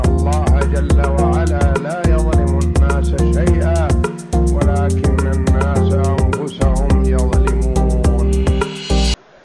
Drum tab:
HH |--x---x---x---x-|--x---x---x---x-|--x---x---x---x-|--x---x---x---x-|
SH |xxxxxxxxxxxxxxxx|xxxxxxxxxxxxxxxx|xxxxxxxxxxxxxxxx|xxxxxxxxxxxxxxxx|
SD |----r--r----r---|----r-------r---|----r--r----r---|----r-------r---|
BD |o--o--o----o--o-|o--o----o--o----|o--o--o----o--o-|o--o----o--o----|